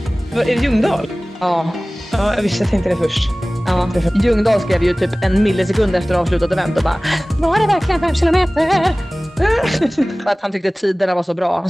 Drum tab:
CC |----------------|x---------------|----------------|----------------|
HH |xxoxxxox--------|xxoxxxoxxxoxxxox|xxoxxxoxxxoxxxox|xxoxxxoxxxoxxxox|
SH |----------------|xxxxxxxxxxxxxxxx|xxxxxxxxxxxxxxxx|xxxxxxxxxxxxxxxx|
CP |----x-----------|----x-------x---|----x-------x---|----x-------x---|
BD |o---o-----------|o---o---o---o---|o---o---o---o---|o---o---o---o---|

CC |----------------|
HH |xxoxxxoxxxox----|
SH |xxxxxxxxxxxx----|
CP |----x-----------|
BD |o---o---o-------|